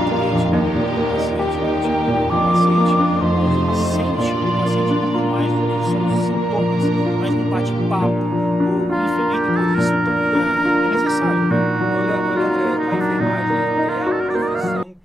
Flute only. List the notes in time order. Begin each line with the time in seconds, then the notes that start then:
Already playing: A#5
1.39 G5
2.30 D6
3.21 C6
4.16 C6
5.14 A#5
8.02 A#5
8.91 A#5
9.77 A#5
11.51 A#5
13.21 A#5